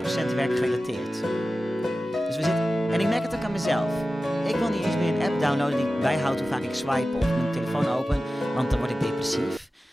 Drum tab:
SH |----------------|----------------|----------------|xx-xxx-xxx-xxxxx|
SD |----------------|----------------|----------------|---oo-------o---|
BD |----------------|----------------|----------------|o-----o---o-----|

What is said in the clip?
18% werkgerelateerd. Dus we zitten. En ik merk het ook aan mezelf. Ik wil niet eens meer een app downloaden die bijhoudt hoe vaak ik swipe of mijn telefoon open, want dan word ik depressief.